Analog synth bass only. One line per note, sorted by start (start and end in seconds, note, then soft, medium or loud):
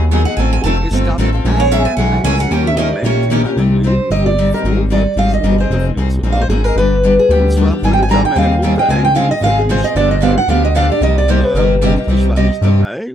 0.00 0.26 D#2 medium
0.37 0.59 A1 loud
0.63 0.86 F1 medium
0.90 1.13 G1 medium
1.18 1.40 A1 medium
1.44 1.87 A#1 loud
1.97 2.20 B1 medium
2.24 2.46 C#2 medium
2.51 2.93 D#2 loud
3.02 3.45 A#1 medium
3.56 3.99 C2 medium
4.10 4.53 G1 medium
4.63 5.06 G#1 medium
5.16 5.39 G#1 medium
5.43 5.66 G1 medium
5.69 5.91 F1 loud
5.97 6.19 C2 medium
6.22 6.45 A#1 medium
6.48 6.72 G#1 medium
6.75 7.18 G1 loud
7.29 7.72 D2 medium
7.82 8.25 G#1 medium
8.36 8.78 D#2 medium
8.88 9.31 C#2 medium
9.41 9.84 G#1 medium
9.95 10.38 G1 loud
10.48 10.91 D2 medium
11.01 11.44 C2 loud
11.54 11.97 G1 medium
12.07 12.50 C2 medium
12.61 12.85 G2 medium